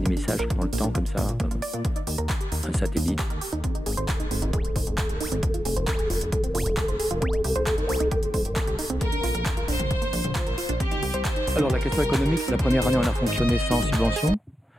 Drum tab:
HH |xxoxxxoxxxoxxxox|xxoxxxoxxxoxxxox|xxoxxxoxxxoxxxox|xxoxxxoxxxoxxxox|
CP |----------------|----x-------x---|----x-------x---|----x-------x---|
T2 |----------------|----------------|----------------|----------------|
BD |o---o---o-o-o---|o---o---o---o---|o---o---o-o-o---|o---o---o---o---|

HH |xxoxxxoxxxoxxxox|xxoxxxoxxxoxxxox|xxoxxxoxxxoxxxox|xxoxxxoxxxoxxxox|
CP |----x-------x---|----x-------x---|----x-------x---|----x-------x---|
T2 |----------------|-------o---o----|-o-----o--------|-------o---o----|
BD |o---o---o-o-o---|o---o---o---o---|o---o---o-o-o---|o---o---o---o---|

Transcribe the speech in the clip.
des messages dans le temps comme ça, comme un satellite. Alors la question économique, la première année on a fonctionné sans subvention.